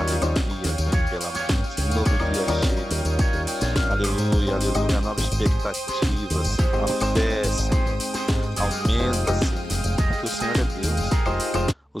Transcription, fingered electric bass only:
0.00 0.18 D#2 loud
0.22 0.34 D#2 medium
0.64 0.76 D#2 medium
0.79 0.90 D#2 loud
0.93 1.05 D#2 medium
1.35 muted fingered electric bass stroke soft
1.49 1.61 G2 medium
1.78 1.92 C#2 medium
1.92 2.04 D#2 loud
2.20 2.32 D#2 medium
2.48 2.60 D#2 medium
2.91 3.03 D#2 medium
3.05 3.17 D#2 medium
3.33 3.45 D#2 medium
3.62 3.85 A#1 loud
3.90 4.13 G#1 medium
4.18 4.30 G#2 medium
4.32 4.71 G#1 medium
4.75 4.87 G#1 medium
5.17 5.29 G#1 medium
5.31 5.43 G#1 loud
5.88 muted fingered electric bass stroke soft
6.02 6.14 C2 medium
6.30 6.46 D#2 medium
6.45 6.56 G#1 loud
6.73 6.85 G#1 medium
7.01 7.13 G#1 medium
7.44 7.56 G#1 medium
7.58 7.70 G#1 loud
7.86 7.98 G#1 medium
8.14 muted fingered electric bass stroke soft
8.29 8.52 G#2 medium
8.57 8.69 F1 medium
8.85 9.24 F1 loud
9.28 9.39 F1 medium
9.70 9.82 F1 medium
9.84 9.96 F1 loud
10.41 muted fingered electric bass stroke soft
10.55 10.67 A#1 medium
10.83 10.99 D#2 loud
10.97 11.09 F1 loud
11.26 11.37 F1 medium
11.54 11.66 F1 medium

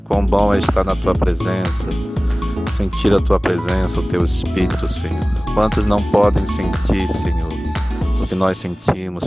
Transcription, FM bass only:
0.13 0.34 A1 medium
0.39 0.50 A1 loud
0.53 0.85 E2 medium
0.90 1.36 A1 medium
1.40 1.87 A2 loud
1.91 2.02 A1 loud
2.17 2.37 A1 loud
2.42 2.53 A1 medium
2.57 2.89 E2 medium
2.93 3.40 A1 medium
3.44 3.91 A2 loud
3.95 4.06 A1 loud
4.20 4.40 E2 loud
4.45 4.57 E2 medium
4.60 4.92 B1 medium
4.96 5.43 E2 medium
5.47 5.94 E1 loud
5.98 6.09 D2 loud
6.23 6.44 D2 loud
6.49 6.60 D2 loud
6.63 6.96 A1 medium
7.00 7.52 D2 medium
7.50 7.62 B1 medium
7.65 7.73 D2 medium
8.01 8.25 A1 loud

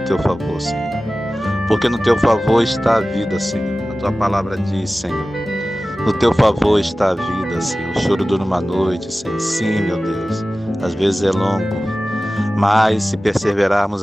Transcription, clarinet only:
0.00 0.15 C5 medium
0.14 0.27 E5 medium
0.66 0.90 F5 loud
0.94 1.00 F5 loud
1.09 1.32 E5 medium
1.32 1.93 D5 medium
2.00 2.26 D5 loud
2.24 2.36 C5 medium
2.37 2.78 C5 medium
2.76 2.91 A4 medium
2.89 3.05 B4 medium
3.04 3.28 C5 medium
3.29 3.39 B4 medium
3.40 4.27 C5 medium
5.10 5.21 G4 medium
5.33 5.45 B4 medium
5.46 5.85 B4 medium
5.84 5.96 A4 medium
5.97 6.35 G4 medium
7.18 7.45 D5 medium
7.44 7.55 B4 medium
7.55 7.61 A4 medium
7.70 8.44 B4 medium
9.26 9.52 G4 medium
9.50 9.62 B4 medium
9.63 9.91 B4 medium
9.89 10.02 C#5 medium
10.02 10.51 A4 medium
11.35 11.58 A4 medium
11.59 11.71 C5 medium
11.72 11.84 C5 medium
11.86 12.60 D5 medium
13.42 13.52 G4 medium

